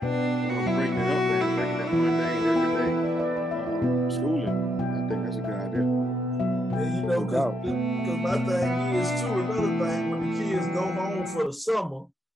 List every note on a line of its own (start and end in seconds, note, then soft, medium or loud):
0.00 0.50 B2 medium
0.00 0.67 B3 medium
0.00 0.51 D4 medium
0.00 0.35 G5 medium
0.49 0.68 F#4 medium
0.66 0.90 F#3 medium
0.66 0.94 E4 medium
0.66 1.31 E5 medium
0.95 1.69 B2 medium
0.95 1.42 F#4 loud
0.95 1.94 F#5 medium
1.29 1.93 A4 medium
1.41 1.59 E4 medium
1.58 1.89 D4 medium
1.58 2.24 E5 medium
1.88 3.18 E4 medium
1.92 2.41 E3 loud
1.92 2.57 E4 medium
2.08 2.38 F#5 medium
2.25 2.55 E5 medium
2.41 2.71 A4 medium
2.56 2.80 B3 medium
2.56 2.86 B4 medium
2.56 3.20 G5 medium
2.72 3.02 A4 medium
2.86 3.59 E3 medium
2.86 3.18 B4 medium
3.04 3.18 D5 medium
3.19 3.50 B4 medium
3.19 3.35 D5 medium
3.36 3.66 D5 medium
3.51 3.81 E5 medium
3.67 3.97 E4 medium
3.82 4.31 B2 loud
3.82 4.48 B3 medium
4.47 4.71 F#3 medium
4.47 5.11 E5 medium
4.79 5.51 B2 medium
4.79 5.75 G5 medium
5.11 5.75 A4 medium
5.44 6.07 E5 medium
5.75 6.23 B2 medium
5.75 6.39 B3 medium
6.40 6.64 F#3 medium
6.40 7.03 E5 medium
6.70 7.42 B2 medium
6.70 7.68 G5 medium
7.03 7.67 A4 medium
7.35 7.98 E5 medium
7.66 8.15 B2 medium
7.66 8.58 A3 medium
7.66 8.31 B3 medium
7.66 8.61 F#5 medium
7.99 8.61 E5 soft
8.30 8.54 B2 medium
8.61 9.34 B2 medium
8.61 8.93 B3 medium
8.61 8.93 E5 medium
8.61 9.58 F#5 medium
8.94 9.28 D4 medium
8.94 9.90 E5 medium
9.26 9.56 B3 medium
9.26 9.57 G5 medium
9.56 10.06 E3 medium
9.56 10.18 A3 medium
9.56 10.22 E4 medium
9.56 9.88 G5 medium
9.90 10.53 G5 medium
10.21 10.46 E3 medium
10.21 10.55 A3 medium
10.53 11.26 E3 medium
10.53 11.26 F#3 medium
10.53 10.56 G5 medium
10.86 11.18 G5 medium
11.19 11.46 G5 medium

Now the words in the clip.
um, breaking it up, man, breaking that mundane everyday um, schooling. I think that's a good idea. And you know, because my thing is too, another thing, when the kids go home for the summer